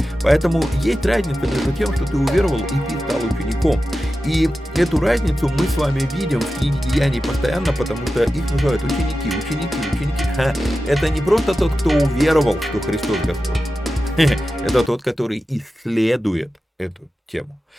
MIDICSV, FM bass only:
0, 0, Header, 1, 2, 480
1, 0, Start_track
1, 0, Time_signature, 4, 2, 24, 8
1, 0, Tempo, 413793
1, 17236, End_track
2, 0, Start_track
2, 0, Title_t, "FM bass"
2, 0, Program_c, 0, 39
2, 0, Note_on_c, 0, 34, 85
2, 1893, Note_off_c, 0, 34, 0
2, 1917, Note_on_c, 0, 34, 82
2, 3814, Note_off_c, 0, 34, 0
2, 3837, Note_on_c, 0, 34, 89
2, 5734, Note_off_c, 0, 34, 0
2, 5757, Note_on_c, 0, 34, 83
2, 7653, Note_off_c, 0, 34, 0
2, 7678, Note_on_c, 0, 34, 82
2, 9574, Note_off_c, 0, 34, 0
2, 9597, Note_on_c, 0, 34, 85
2, 11493, Note_off_c, 0, 34, 0
2, 11518, Note_on_c, 0, 34, 88
2, 13414, Note_off_c, 0, 34, 0
2, 13438, Note_on_c, 0, 34, 86
2, 15334, Note_off_c, 0, 34, 0
2, 15357, Note_on_c, 0, 34, 84
2, 17236, Note_off_c, 0, 34, 0
2, 17236, End_track
0, 0, End_of_file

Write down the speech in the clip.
Поэтому есть разница между тем, что ты уверовал и ты стал учеником. И эту разницу мы с вами видим в книге Деяний постоянно, потому что их называют ученики, ученики, ученики. Это не просто тот, кто уверовал, что Христос Господь. это тот, который исследует эту тему.